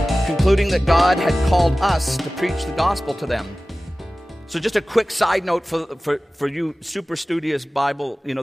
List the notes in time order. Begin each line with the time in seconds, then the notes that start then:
Already playing: A#3 D4 F4 A4 A#4
0.00 D5 F5
0.09 A#1 E5 G5, open hi-hat
0.27 A#4 D5, closed hi-hat
0.39 C2, kick, closed hi-hat, tambourine
0.58 closed hi-hat
0.69 C2, closed hi-hat, tambourine
0.87 A#3 D4 E4 G4, kick, closed hi-hat
0.99 snare, closed hi-hat, tambourine
1.17 A#3 D4 E4 G4, closed hi-hat
1.29 D2, kick, open hi-hat, tambourine
1.47 kick, closed hi-hat
1.59 C3, kick, closed hi-hat, tambourine
1.77 closed hi-hat
1.89 C3, kick, closed hi-hat, tambourine
2.07 C3, closed hi-hat
2.19 snare, closed hi-hat, tambourine
2.37 A#3 D4 E4 G4, closed hi-hat
2.49 A#3 D4 E4 G4, kick, open hi-hat
2.67 closed hi-hat
2.79 A1 A3 D4 E4 G4, kick, closed hi-hat, tambourine
2.97 closed hi-hat
3.09 A2, closed hi-hat, tambourine
3.27 A2, kick, closed hi-hat
3.39 snare, closed hi-hat, tambourine
3.57 E2, closed hi-hat
3.69 E2, kick, snare, open hi-hat, tambourine
3.87 kick, closed hi-hat
3.99 G2 A3 D4 E4 G4, kick, closed hi-hat, tambourine
4.18 closed hi-hat
4.28 A2 A3 D4 E4 G4, kick, closed hi-hat, tambourine
4.48 closed hi-hat
4.59 A1, snare, closed hi-hat, tambourine
4.78 closed hi-hat
4.89 C2, open hi-hat
5.07 A3 D4 E4 G4, closed hi-hat
5.19 D2, kick, closed hi-hat, tambourine
5.38 closed hi-hat
5.49 D2, closed hi-hat, tambourine
5.67 C4 E4 F4 G4, kick, closed hi-hat
5.79 snare, closed hi-hat, tambourine
5.97 C4 E4 F4 G4, closed hi-hat
6.09 F2, kick, open hi-hat, tambourine
6.27 kick, closed hi-hat
6.39 D3, kick, closed hi-hat, tambourine
6.57 D2, closed hi-hat
6.69 kick, closed hi-hat, tambourine
6.87 D2, closed hi-hat
6.99 D3, snare, closed hi-hat, tambourine
7.17 D2 C4 E4 F4 G4, closed hi-hat
7.29 C4 E4 F4 G4, kick, open hi-hat
7.48 C#2, closed hi-hat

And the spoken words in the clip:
concluding that God had called us to preach the gospel to them. So, just a quick side note for, for, for you super studious Bible, you know,